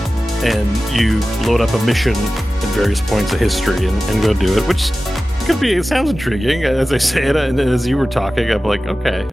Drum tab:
RD |x-x-x-x-x-x-x-x-|x-x-x-x-x-x-x-x-|x-x-x-x-x-x-x-x-|----------------|
HH |xxoxx-oxxxoxx-ox|xxoxx-oxxxoxx-ox|xxoxxxoxxxoxxxox|--o-------o---o-|
SH |xx-xxx-xxx-xxx-x|xx-xxx-xxx-xxx-x|xx-xxx-xxx-xxx-x|----------------|
CP |----x----x--x---|----x-------x---|----x----x--x---|----------------|
BD |o---o---o---o---|o---o---o---o---|o---o---o---o---|----------------|

RD |----------------|
HH |--o---o---o---o-|
SH |-----------x----|
CP |----------------|
BD |----------------|